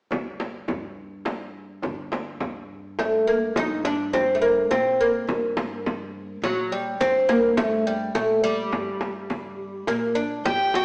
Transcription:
0.11 0.70 G1 medium
0.11 darbuka dum medium
0.11 frame drum medium
0.40 darbuka tek soft
0.40 frame drum medium
0.68 1.79 G2 medium
0.68 darbuka dum medium
0.68 frame drum medium
1.25 darbuka tek medium
1.25 frame drum medium
1.54 darbuka ka soft
1.82 2.36 G1 medium
1.82 darbuka dum medium
1.82 frame drum medium
2.12 darbuka tek medium
2.12 frame drum medium
2.40 3.51 G2 medium
2.40 frame drum medium
2.40 darbuka dum medium
2.99 3.27 A3 medium
2.99 darbuka tek medium
2.99 frame drum medium
3.27 3.54 A#3 medium
3.27 darbuka ka soft
3.56 4.66 G2 medium
3.56 3.84 D#4 medium
3.56 frame drum medium
3.85 4.13 D4 medium
3.85 frame drum medium
4.13 4.35 C4 medium
4.13 frame drum medium
4.35 4.41 A3 medium
4.42 4.71 A#3 medium
4.71 5.24 A#2 medium
4.71 5.00 C4 medium
4.71 frame drum medium
5.01 6.47 A#3 medium
5.27 6.38 G2 medium
5.27 frame drum medium
5.57 frame drum medium
5.86 frame drum medium
6.42 6.95 A#2 medium
6.42 6.72 F#3 medium
6.42 frame drum medium
6.72 7.01 G3 medium
7.00 8.11 G2 medium
7.00 7.30 C4 medium
7.00 frame drum medium
7.29 7.55 A#3 medium
7.29 frame drum medium
7.57 7.86 A3 medium
7.57 frame drum medium
7.87 8.15 G3 medium
8.15 8.68 A#2 medium
8.15 8.44 A3 medium
8.15 frame drum medium
8.44 9.92 G3 medium
8.72 9.83 G2 medium
8.72 frame drum medium
9.01 frame drum medium
9.30 frame drum medium
9.87 10.41 A#2 medium
9.87 10.17 A#3 medium
9.87 frame drum medium
10.15 10.45 D4 medium
10.45 10.85 G2 medium
10.45 10.72 G4 loud
10.45 10.85 G5 medium
10.45 frame drum medium
10.74 10.85 F#4 medium
10.74 frame drum medium

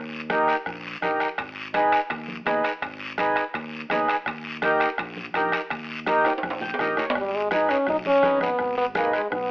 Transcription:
0.00 0.52 D#2 medium
0.30 0.56 D#4 medium
0.30 0.56 G4 medium
0.30 0.56 A#4 medium
0.30 bombo rim medium
0.30 high conga medium
0.30 short guiro medium
0.48 bombo rim medium
0.48 short guiro medium
0.66 0.95 A#1 medium
0.66 bombo low medium
0.66 bombo rim medium
0.66 high conga soft
0.66 long guiro medium
1.02 1.17 A#1 medium
1.02 1.28 D#4 medium
1.02 1.28 G4 medium
1.02 1.28 A#4 medium
1.02 bombo low medium
1.02 bombo rim medium
1.02 high conga medium
1.02 short guiro medium
1.20 bombo rim medium
1.20 short guiro medium
1.38 1.96 G#1 medium
1.38 bombo low medium
1.38 bombo rim medium
1.38 high conga soft
1.38 high timbale medium
1.38 long guiro medium
1.74 2.00 D#4 medium
1.74 2.00 G#4 medium
1.74 2.00 B4 loud
1.74 bombo rim medium
1.74 high conga medium
1.74 high timbale medium
1.74 short guiro medium
1.92 bombo rim medium
1.92 high timbale medium
1.92 short guiro medium
2.10 2.39 D#2 medium
2.10 bombo low medium
2.10 bombo rim medium
2.10 high conga soft
2.10 high timbale medium
2.10 long guiro medium
2.28 high conga medium
2.46 2.61 D#2 medium
2.46 2.72 D#4 medium
2.46 2.72 G#4 medium
2.46 2.72 B4 medium
2.46 bombo rim medium
2.46 high conga medium
2.46 high timbale medium
2.46 low timbale medium
2.46 short guiro medium
2.64 bombo rim medium
2.64 high timbale medium
2.64 short guiro medium
2.82 3.40 G#1 medium
2.82 bombo low medium
2.82 bombo rim medium
2.82 high conga soft
2.82 high timbale medium
2.82 long guiro medium
3.18 3.44 D#4 medium
3.18 3.44 G#4 medium
3.18 3.44 B4 medium
3.18 bombo rim medium
3.18 high conga medium
3.18 high timbale medium
3.18 short guiro medium
3.36 bombo rim medium
3.36 high timbale medium
3.36 short guiro medium
3.54 3.83 D#2 medium
3.54 bombo low medium
3.54 bombo rim medium
3.54 high conga soft
3.54 high timbale medium
3.54 long guiro medium
3.90 4.05 D#2 medium
3.90 4.16 D#4 medium
3.90 4.16 G#4 medium
3.90 4.16 B4 medium
3.90 bombo rim medium
3.90 high conga medium
3.90 high timbale medium
3.90 low timbale medium
3.90 short guiro medium
4.08 bombo rim medium
4.08 high timbale medium
4.08 short guiro medium
4.26 4.84 D#2 medium
4.26 bombo low medium
4.26 bombo rim medium
4.26 high conga soft
4.26 high timbale medium
4.26 long guiro medium
4.62 4.88 D#4 medium
4.62 4.89 G4 medium
4.62 4.89 A#4 loud
4.62 bombo rim medium
4.62 high conga medium
4.62 high timbale medium
4.62 short guiro medium
4.80 bombo rim medium
4.80 high timbale medium
4.80 short guiro medium
4.98 5.28 A#1 medium
4.98 bombo low medium
4.98 bombo rim medium
4.98 high conga soft
4.98 high timbale medium
4.98 long guiro medium
5.17 high conga medium
5.34 5.49 A#1 medium
5.34 5.60 D#4 medium
5.34 5.60 G4 medium
5.34 5.61 A#4 medium
5.34 bombo rim medium
5.34 high conga medium
5.34 high timbale medium
5.34 short guiro medium
5.52 bombo rim medium
5.52 high conga medium
5.52 high timbale medium
5.52 short guiro medium
5.70 6.29 D#2 medium
5.70 bombo low medium
5.70 bombo rim medium
5.70 high conga soft
5.70 high timbale medium
5.70 long guiro medium
6.06 6.33 D#4 medium
6.06 6.33 G4 medium
6.06 6.33 A#4 medium
6.06 bombo rim medium
6.06 high conga medium
6.06 high timbale medium
6.06 short guiro medium
6.25 bombo rim medium
6.25 high timbale medium
6.25 short guiro medium
6.38 high timbale medium
6.43 6.72 A#1 medium
6.43 bombo low medium
6.43 bombo rim medium
6.43 high conga medium
6.43 long guiro medium
6.50 high timbale medium
6.61 6.79 G5 medium
6.61 low conga medium
6.74 low timbale medium
6.79 6.94 A#1 medium
6.79 7.05 D#4 medium
6.79 7.05 G4 medium
6.79 7.05 A#4 medium
6.79 6.96 D#5 medium
6.79 bombo rim medium
6.79 low conga medium
6.79 short guiro medium
6.97 7.14 C#5 medium
6.97 bombo rim medium
6.97 low conga medium
6.97 short guiro medium
7.10 low timbale medium
7.15 7.73 G#1 medium
7.15 7.37 G3 medium
7.15 bombo low medium
7.15 bombo rim medium
7.15 high conga soft
7.15 long guiro medium
7.35 7.52 G#3 loud
7.51 7.77 D#4 medium
7.51 7.71 D#4 medium
7.51 7.77 G#4 medium
7.51 7.77 B4 medium
7.51 bombo rim medium
7.51 high conga medium
7.51 short guiro medium
7.69 7.88 C#4 medium
7.69 bombo rim medium
7.69 short guiro medium
7.87 8.02 B1 loud
7.87 7.97 D#4 loud
7.87 bombo low medium
7.87 bombo rim medium
7.87 high conga soft
7.87 low conga medium
7.87 long guiro medium
8.05 8.40 C#4 loud
8.05 high conga medium
8.23 8.52 G#1 medium
8.23 8.49 D#4 medium
8.23 8.49 G#4 medium
8.23 8.49 B4 medium
8.23 bombo low medium
8.23 bombo rim medium
8.23 high conga medium
8.23 short guiro medium
8.41 8.76 B3 medium
8.41 bombo rim medium
8.41 high conga medium
8.41 short guiro medium
8.59 9.17 G#1 medium
8.59 bombo low medium
8.59 bombo rim medium
8.59 high conga soft
8.59 long guiro medium
8.78 8.86 B3 medium
8.95 9.13 A#3 medium
8.95 9.21 D#4 medium
8.95 9.21 G#4 medium
8.95 9.21 B4 medium
8.95 bombo rim medium
8.95 high conga medium
8.95 short guiro medium
9.13 9.30 G#3 medium
9.13 bombo rim medium
9.13 short guiro medium
9.31 9.47 B1 loud
9.31 9.50 B3 medium
9.31 bombo low medium
9.31 bombo rim medium
9.31 high conga soft
9.31 low conga medium
9.31 long guiro medium

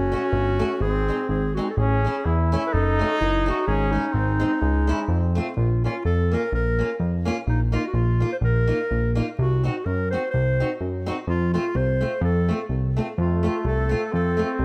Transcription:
0.00 0.16 F#1 loud
0.00 0.80 C#4 medium
0.00 0.83 F#4 loud
0.12 0.21 A3 medium
0.12 0.22 C#4 medium
0.12 0.22 F#4 medium
0.32 0.64 G1 loud
0.59 0.69 A3 medium
0.59 0.69 C#4 medium
0.59 0.70 F#4 medium
0.80 1.12 G#1 medium
0.80 1.52 C4 medium
0.80 1.29 G#4 loud
1.08 1.18 G#3 medium
1.08 1.18 C4 medium
1.08 1.18 D#4 medium
1.29 1.60 G#1 medium
1.29 1.56 G#4 medium
1.54 1.66 G#3 medium
1.54 1.66 C4 medium
1.54 1.69 F#4 medium
1.59 1.67 D#4 medium
1.70 1.79 A4 medium
1.77 2.08 A1 loud
1.77 2.27 C#4 loud
1.77 2.48 G#4 medium
2.05 2.14 A3 medium
2.05 2.14 C#4 medium
2.05 2.15 E4 medium
2.25 2.56 E2 medium
2.25 2.74 E4 medium
2.52 2.62 A3 medium
2.52 2.62 C#4 medium
2.52 2.62 E4 medium
2.66 2.74 B4 medium
2.73 3.04 F#1 loud
2.73 3.67 D#4 loud
2.73 3.22 A4 medium
2.99 3.09 A3 medium
2.99 3.09 C#4 medium
2.99 3.10 F#4 medium
3.20 3.52 F#1 loud
3.20 3.50 E4 medium
3.46 3.56 A3 medium
3.46 3.56 C#4 medium
3.46 3.57 F#4 medium
3.46 3.68 F#4 medium
3.67 3.98 G#1 loud
3.67 4.14 C#4 loud
3.67 3.93 G#4 medium
3.92 4.03 G#3 medium
3.92 4.03 C#4 medium
3.92 5.35 D#4 medium
3.92 4.04 E4 medium
4.13 4.45 G#1 loud
4.13 4.63 C4 medium
4.40 4.50 G#3 medium
4.40 4.50 C4 medium
4.40 4.51 D#4 medium
4.61 4.93 C#2 loud
4.61 5.13 G#3 medium
4.87 4.97 G#3 medium
4.87 4.98 C#4 medium
4.87 4.98 E4 medium
5.08 5.40 F2 medium
5.08 5.58 C4 medium
5.35 5.45 A3 medium
5.35 5.46 C4 medium
5.35 5.47 F4 medium
5.57 5.88 A#1 loud
5.57 5.82 F4 medium
5.84 5.94 A#3 medium
5.84 5.94 C#4 medium
5.84 6.04 F4 medium
5.84 5.95 F4 medium
6.05 6.36 F2 medium
6.05 6.35 A4 medium
6.32 6.41 A#3 medium
6.32 6.42 C#4 medium
6.32 6.43 F4 medium
6.32 6.54 A#4 medium
6.52 6.83 A#1 medium
6.52 6.98 A#4 medium
6.79 6.88 A#3 medium
6.79 6.89 C#4 soft
6.79 6.89 F4 medium
7.00 7.30 F2 medium
7.25 7.35 A#3 medium
7.25 7.36 C#4 medium
7.25 7.36 F4 medium
7.47 7.78 A#1 medium
7.47 7.60 D#4 medium
7.72 7.82 A#3 medium
7.72 7.83 D#4 medium
7.72 7.83 F4 medium
7.72 7.87 F4 medium
7.87 7.96 F#4 medium
7.93 8.25 A#1 medium
7.93 8.31 F4 medium
8.20 8.30 A#3 medium
8.20 8.30 D#4 medium
8.20 8.31 F4 medium
8.33 8.37 C5 medium
8.41 8.73 A#1 medium
8.41 9.13 A#4 medium
8.67 8.78 A#3 medium
8.67 8.78 D#4 medium
8.67 8.78 F4 medium
8.91 9.22 A#1 medium
9.15 9.26 A#3 medium
9.15 9.26 D#4 medium
9.15 9.26 F4 medium
9.39 9.69 C2 loud
9.39 9.64 F#4 medium
9.64 9.73 C4 medium
9.64 9.74 D#4 medium
9.64 9.74 F#4 medium
9.64 9.87 F#4 medium
9.85 10.16 F#2 medium
9.85 10.10 A#4 medium
10.11 10.22 C4 medium
10.11 10.22 D#4 medium
10.11 10.22 F#4 medium
10.11 10.30 C5 medium
10.31 10.64 C2 medium
10.31 10.76 C5 medium
10.60 10.69 C4 medium
10.60 10.69 D#4 medium
10.60 10.70 F#4 medium
10.81 11.11 F#2 medium
11.06 11.16 C4 medium
11.06 11.16 D#4 medium
11.06 11.16 F#4 medium
11.27 11.58 F2 medium
11.27 11.51 F4 medium
11.54 11.63 A3 medium
11.54 11.63 C4 medium
11.54 11.78 F4 medium
11.54 11.64 F4 medium
11.75 12.06 C2 medium
11.75 12.23 C5 medium
12.01 12.10 A3 medium
12.01 12.10 C4 medium
12.01 12.11 F4 medium
12.21 12.52 F2 loud
12.21 12.67 A4 medium
12.49 12.58 A3 medium
12.49 12.58 C4 medium
12.49 12.59 F4 medium
12.69 13.00 C2 medium
12.97 13.06 A3 medium
12.97 13.06 C4 medium
12.97 13.07 F4 medium
13.17 13.49 F2 loud
13.17 14.13 A3 medium
13.17 13.42 F4 medium
13.43 13.53 A3 medium
13.43 13.53 C4 medium
13.43 13.54 F4 medium
13.43 13.65 F4 medium
13.65 13.95 C2 medium
13.65 13.90 A4 medium
13.89 13.99 A3 medium
13.89 14.00 C4 medium
13.89 14.00 F4 medium
13.89 14.11 A4 medium
14.12 14.44 F2 medium
14.12 14.65 C4 medium
14.12 14.57 A4 medium
14.37 14.47 A3 medium
14.37 14.47 C4 medium
14.37 14.48 F4 medium
14.59 14.65 C2 medium

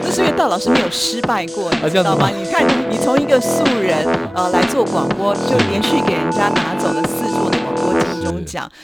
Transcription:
0.00 0.14 E1 loud
0.00 8.30 E4 medium
0.00 8.30 B4 medium
0.00 0.49 D5 medium
0.00 open hi-hat loud
0.16 0.38 E2 medium
0.27 kick loud
0.51 open hi-hat loud
0.64 0.86 E2 medium
0.75 kick loud
0.75 snare loud
0.96 4.85 E5 medium
0.96 open hi-hat loud
1.24 kick loud
1.48 open hi-hat loud
1.61 open hi-hat medium
1.72 kick loud
1.72 snare loud
1.96 open hi-hat loud
2.09 2.31 E1 loud
2.20 kick loud
2.45 open hi-hat loud
2.58 2.80 E2 medium
2.69 kick loud
2.69 snare loud
2.82 3.04 E1 medium
2.93 open hi-hat loud
3.17 3.40 E1 medium
3.17 kick loud
3.30 open hi-hat medium
3.41 3.77 E1 medium
3.41 open hi-hat loud
3.65 kick loud
3.65 snare loud
3.79 4.01 E1 loud
3.90 open hi-hat loud
4.03 4.25 E2 medium
4.14 kick loud
4.38 open hi-hat loud
4.51 4.73 E2 medium
4.62 kick loud
4.62 snare loud
4.76 5.22 E1 medium
4.83 8.30 A5 medium
4.83 open hi-hat loud
5.11 kick loud
5.24 5.57 E1 loud
5.35 open hi-hat loud
5.48 open hi-hat medium
5.59 5.81 E1 medium
5.59 kick loud
5.59 snare loud
5.83 6.06 E1 loud
5.83 snare medium
5.83 open hi-hat loud
6.07 6.30 E2 medium
6.07 kick loud
6.32 6.54 E1 loud
6.32 open hi-hat loud
6.56 6.67 G1 loud
6.56 kick loud
6.56 snare loud
6.69 6.91 G1 loud
6.80 open hi-hat loud
7.04 7.27 E1 medium
7.04 kick loud
7.18 open hi-hat medium
7.28 7.64 E1 loud
7.28 open hi-hat loud
7.53 kick loud
7.53 snare loud
7.66 7.88 E1 loud
7.77 open hi-hat loud
7.90 8.12 E2 loud
8.01 kick loud
8.25 open hi-hat loud

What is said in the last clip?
那是因为戴老师没有失败过，你知道吗？你看，你从一个素人 呃来做广播，就连续给人家拿走了四座的广播金钟奖。